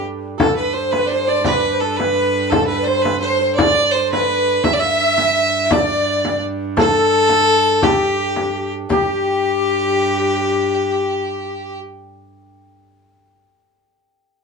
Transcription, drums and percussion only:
0.40 frame drum
0.93 frame drum
1.44 frame drum
2.00 frame drum
2.18 frame drum
2.52 frame drum
3.05 frame drum
3.24 frame drum
3.59 frame drum
4.13 frame drum
4.29 frame drum
4.48 frame drum
4.64 frame drum
5.18 frame drum
5.36 frame drum
5.71 frame drum
6.25 frame drum
6.42 frame drum
6.77 frame drum
7.29 frame drum
7.83 frame drum
8.02 frame drum
8.36 frame drum
8.90 frame drum

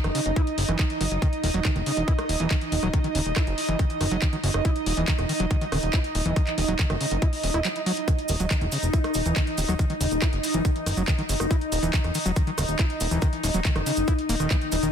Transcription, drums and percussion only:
0.04 cross-stick, closed hi-hat
0.15 open hi-hat
0.26 closed hi-hat
0.36 kick, closed hi-hat
0.47 closed hi-hat
0.58 open hi-hat
0.69 cross-stick, closed hi-hat
0.79 kick, clap, closed hi-hat
0.90 closed hi-hat
1.01 open hi-hat
1.11 closed hi-hat
1.22 kick, closed hi-hat
1.33 closed hi-hat
1.44 open hi-hat
1.54 closed hi-hat
1.65 kick, cross-stick, clap, closed hi-hat
1.76 closed hi-hat
1.86 open hi-hat
1.97 closed hi-hat
2.08 kick, closed hi-hat
2.19 cross-stick, closed hi-hat
2.29 open hi-hat
2.40 closed hi-hat
2.51 kick, clap, closed hi-hat
2.61 closed hi-hat
2.72 open hi-hat
2.83 cross-stick, closed hi-hat
2.94 kick, closed hi-hat
3.04 closed hi-hat
3.15 open hi-hat
3.26 closed hi-hat
3.36 kick, cross-stick, clap, closed hi-hat
3.47 closed hi-hat
3.58 open hi-hat
3.69 closed hi-hat
3.79 kick, closed hi-hat
3.90 closed hi-hat
4.01 cross-stick, open hi-hat
4.11 closed hi-hat
4.22 kick, clap, closed hi-hat
4.33 closed hi-hat
4.44 open hi-hat
4.54 cross-stick
4.65 kick, closed hi-hat
4.76 closed hi-hat
4.86 open hi-hat
4.97 closed hi-hat
5.08 kick, clap, closed hi-hat
5.19 cross-stick, closed hi-hat
5.29 open hi-hat
5.40 closed hi-hat
5.51 kick, closed hi-hat
5.61 closed hi-hat
5.72 cross-stick, open hi-hat
5.83 closed hi-hat
5.93 kick, clap, closed hi-hat
6.04 closed hi-hat
6.15 open hi-hat
6.26 closed hi-hat
6.36 kick, cross-stick, closed hi-hat
6.47 clap, closed hi-hat
6.58 open hi-hat
6.68 closed hi-hat
6.79 kick, clap, closed hi-hat
6.90 cross-stick, closed hi-hat
7.01 open hi-hat
7.11 closed hi-hat
7.22 kick, closed hi-hat
7.33 open hi-hat
7.43 open hi-hat
7.54 cross-stick, closed hi-hat
7.65 clap, closed hi-hat
7.76 closed hi-hat
7.86 open hi-hat
7.97 closed hi-hat
8.08 kick, closed hi-hat, cabasa
8.19 closed hi-hat
8.28 open hi-hat, cabasa
8.40 closed hi-hat, cabasa
8.51 kick, cross-stick, clap, closed hi-hat, cabasa
8.61 closed hi-hat
8.72 open hi-hat, cabasa
8.83 closed hi-hat, cabasa
8.93 kick, closed hi-hat, cabasa
9.04 cross-stick, closed hi-hat
9.14 open hi-hat, cabasa
9.26 closed hi-hat, cabasa
9.36 kick, clap, closed hi-hat, cabasa
9.47 closed hi-hat
9.58 open hi-hat, cabasa
9.69 cross-stick, closed hi-hat, cabasa
9.79 kick, closed hi-hat, cabasa
9.90 closed hi-hat
10.01 open hi-hat, cabasa
10.11 closed hi-hat, cabasa
10.22 kick, cross-stick, clap, closed hi-hat, cabasa
10.33 closed hi-hat
10.43 open hi-hat, cabasa
10.54 closed hi-hat, cabasa
10.65 kick, closed hi-hat, cabasa
10.76 closed hi-hat
10.86 cross-stick, open hi-hat, cabasa
10.97 closed hi-hat, cabasa
11.08 kick, clap, closed hi-hat, cabasa
11.19 closed hi-hat
11.29 open hi-hat, cabasa
11.40 cross-stick, closed hi-hat, cabasa
11.51 kick, closed hi-hat, cabasa
11.61 closed hi-hat
11.72 open hi-hat, cabasa
11.83 closed hi-hat, cabasa
11.94 kick, clap, closed hi-hat, cabasa
12.04 cross-stick, closed hi-hat
12.15 open hi-hat, cabasa
12.26 closed hi-hat, cabasa
12.36 kick, closed hi-hat, cabasa
12.47 closed hi-hat
12.58 cross-stick, open hi-hat, cabasa
12.68 closed hi-hat, cabasa
12.79 kick, clap, closed hi-hat, cabasa
12.90 closed hi-hat
13.00 open hi-hat, cabasa
13.11 closed hi-hat, cabasa
13.22 kick, cross-stick, closed hi-hat, cabasa
13.33 closed hi-hat
13.43 open hi-hat, cabasa
13.54 closed hi-hat, cabasa
13.65 kick, clap, closed hi-hat, cabasa
13.76 cross-stick, closed hi-hat
13.86 open hi-hat, cabasa
13.97 closed hi-hat, cabasa
14.08 kick, closed hi-hat, cabasa
14.19 closed hi-hat
14.29 open hi-hat, cabasa
14.40 cross-stick, closed hi-hat, cabasa
14.51 kick, clap, closed hi-hat, cabasa
14.61 closed hi-hat
14.72 open hi-hat, cabasa
14.83 closed hi-hat, cabasa

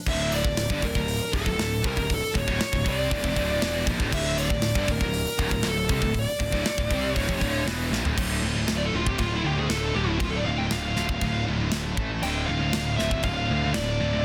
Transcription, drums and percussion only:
0.07 kick, crash
0.32 open hi-hat
0.45 kick
0.57 snare, open hi-hat
0.70 kick
0.82 kick, open hi-hat
0.95 kick
1.08 open hi-hat
1.33 kick, open hi-hat
1.46 kick
1.59 snare, open hi-hat
1.84 kick, open hi-hat
1.97 kick
2.10 kick, open hi-hat
2.35 kick, open hi-hat
2.48 kick
2.60 snare, open hi-hat
2.73 kick
2.86 kick, open hi-hat
3.11 kick, open hi-hat
3.24 kick
3.36 kick, open hi-hat
3.62 snare, open hi-hat
3.87 kick, open hi-hat
4.00 kick
4.12 kick, crash
4.38 open hi-hat
4.50 kick
4.62 snare, open hi-hat
4.75 kick
4.88 kick, open hi-hat
5.01 kick
5.14 open hi-hat
5.39 kick, open hi-hat
5.51 kick
5.63 snare, open hi-hat
5.89 kick, open hi-hat
6.02 kick
6.14 kick, open hi-hat
6.40 kick
6.52 kick
6.66 snare, open hi-hat
6.78 kick
6.91 kick, open hi-hat
7.16 kick, open hi-hat
7.29 kick
7.41 kick, open hi-hat
7.67 snare, open hi-hat
7.93 snare
8.05 floor tom
8.18 kick, crash
8.68 snare, crash
9.07 kick
9.18 kick, crash
9.70 snare, crash
10.20 kick, crash
10.71 snare, crash
10.96 snare
11.09 kick
11.21 kick, crash
11.71 snare, crash
11.97 kick
12.23 crash
12.73 snare, crash
12.99 snare
13.11 kick
13.23 kick, crash
13.74 snare, crash

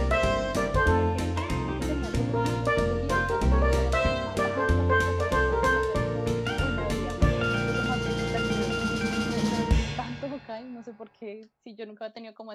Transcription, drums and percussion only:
0.11 ride
0.23 kick, ride
0.54 kick, hi-hat pedal, ride
0.74 kick, ride
0.87 kick, ride
1.18 kick, hi-hat pedal, ride
1.37 ride
1.50 kick, ride
1.82 kick, hi-hat pedal, ride
2.02 snare
2.14 kick, ride
2.46 kick, hi-hat pedal, ride
2.65 ride
2.78 kick, ride
3.09 kick, hi-hat pedal, ride
3.28 ride
3.41 kick, ride
3.73 kick, hi-hat pedal, ride
3.92 ride
4.05 kick
4.37 kick, hi-hat pedal, ride
4.69 kick, ride
5.00 kick, hi-hat pedal, ride
5.20 ride
5.32 kick, ride
5.64 kick, hi-hat pedal, ride
5.83 ride
5.95 kick, ride
6.27 kick, hi-hat pedal, ride
6.46 snare, ride
6.58 kick, ride
6.90 kick, hi-hat pedal, ride
7.10 ride
7.22 kick, crash
7.42 snare
7.49 snare
7.55 snare
7.66 snare
7.75 snare
7.82 snare
7.90 snare
8.01 snare
8.09 snare
8.16 snare
8.26 snare
8.36 snare
8.43 snare
8.50 snare
8.60 snare
8.71 snare
8.77 snare
8.84 snare
8.94 snare
9.04 snare
9.11 snare
9.19 snare
9.29 snare
9.36 snare
9.43 snare
9.52 snare
9.70 kick, crash

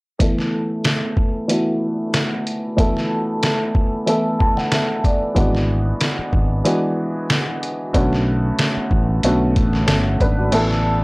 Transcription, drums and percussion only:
0.20 kick, closed hi-hat
0.39 snare
0.85 snare, closed hi-hat
1.17 kick
1.49 closed hi-hat
2.14 snare, closed hi-hat
2.47 closed hi-hat
2.78 kick, closed hi-hat
2.97 snare
3.43 snare, closed hi-hat
3.75 kick
4.07 closed hi-hat
4.40 kick
4.57 snare
4.72 snare, closed hi-hat
5.04 kick, closed hi-hat
5.36 kick, closed hi-hat
5.55 snare
6.01 snare, closed hi-hat
6.33 kick
6.65 closed hi-hat
7.30 snare, closed hi-hat
7.63 closed hi-hat
7.94 kick, closed hi-hat
8.13 snare
8.59 snare, closed hi-hat
8.91 kick
9.23 closed hi-hat
9.56 kick, closed hi-hat
9.73 snare
9.88 snare, closed hi-hat
10.20 kick, closed hi-hat
10.52 closed hi-hat, crash
10.71 snare

